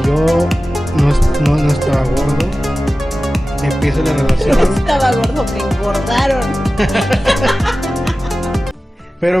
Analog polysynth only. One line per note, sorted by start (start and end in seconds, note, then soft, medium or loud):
0.04 1.19 F3 loud
0.04 1.19 C4 medium
0.04 1.19 F4 loud
1.22 1.90 F3 medium
1.22 1.90 C4 medium
1.22 1.90 F4 medium
1.93 3.08 C#3 medium
1.93 3.08 G#3 medium
1.93 3.08 C#4 loud
3.11 3.79 C#3 medium
3.11 3.79 G#3 medium
3.11 3.79 C#4 medium
3.82 4.97 C3 medium
3.82 4.97 G3 medium
3.82 4.97 C4 loud
5.00 5.68 C3 medium
5.00 5.68 G3 medium
5.00 5.68 C4 medium
5.71 6.86 G3 medium
5.71 6.86 C#4 medium
5.71 6.86 G4 loud
6.89 7.57 G3 medium
6.89 7.57 C#4 medium
6.89 7.57 G4 medium
7.60 8.71 F3 loud
7.60 8.71 C4 medium
7.60 8.71 F4 loud